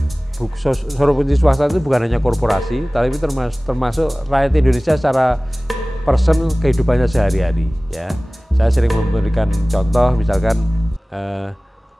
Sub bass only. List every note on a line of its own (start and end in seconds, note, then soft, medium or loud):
0.10 0.69 E1 loud
0.73 1.27 E1 medium
1.30 1.51 B1 loud
2.10 2.46 G#1 medium
2.50 3.89 E1 medium
3.93 4.47 E1 medium
4.50 4.70 B1 loud
5.29 6.07 E1 loud
6.10 6.34 B1 medium
6.33 6.48 G#1 medium
6.50 7.09 A1 medium
7.13 7.67 A1 medium
7.70 7.91 E1 medium
8.50 8.86 C2 medium
8.90 10.29 A1 medium
10.33 10.87 A1 medium
10.90 10.97 E1 loud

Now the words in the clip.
Korupsi swasta itu bukan hanya korporasi, tapi termasuk, termasuk rakyat Indonesia secara person kehidupannya sehari-hari ya. Saya sering memberikan contoh misalkan uh,